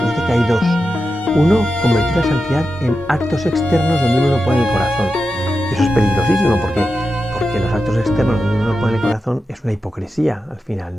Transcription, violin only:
0.00 0.61 F5 medium
0.62 1.28 F#5 medium
1.26 2.24 F5 loud
2.22 2.89 D#5 medium
2.88 3.22 C#5 medium
3.20 3.54 D#5 medium
3.53 4.48 F5 loud
4.49 5.15 G#5 loud
5.13 5.79 A#5 medium
5.79 6.72 G#5 loud
6.76 7.42 F#5 medium
7.41 7.73 F5 medium
7.73 8.06 C5 medium
8.05 8.70 C#5 medium
9.03 9.13 F5 loud

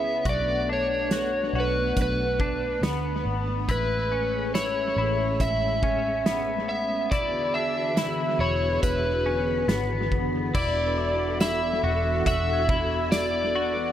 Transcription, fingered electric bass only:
0.00 0.21 C#2 medium
0.25 1.50 B1 medium
1.53 1.94 B1 medium
1.96 2.78 B1 medium
2.82 3.23 D2 medium
3.25 3.66 G#1 medium
3.68 4.93 A1 medium
4.96 5.37 A1 medium
5.40 7.12 A1 medium
7.12 8.36 E1 loud
8.39 8.80 E1 medium
8.82 9.64 E1 medium
9.68 10.11 G#1 medium
10.11 10.52 F#1 medium
10.55 11.79 E1 loud
11.83 12.24 E1 medium
12.26 13.92 E1 loud

